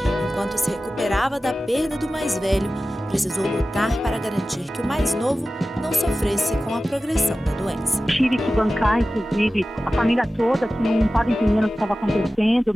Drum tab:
RD |----------------|x-xxxxxxx-xxxxxx|xxxxxxxxxxxxx-xx|x-xxxxxxxxxxx-xx|
HH |xxxxx-xx--------|----------------|----------------|------o-p-------|
SD |-o--o--o--------|-o--o----o-oo---|-o--o--o-o-oo---|-o--o----o-oo---|
BD |o------o--------|o------o-oo-----|o------oo-o---o-|o------o-oo-----|

RD |xxxxxxxxx-xx----|
HH |----------------|
SD |-o--o--o---oo-oo|
BD |o------oo-o-----|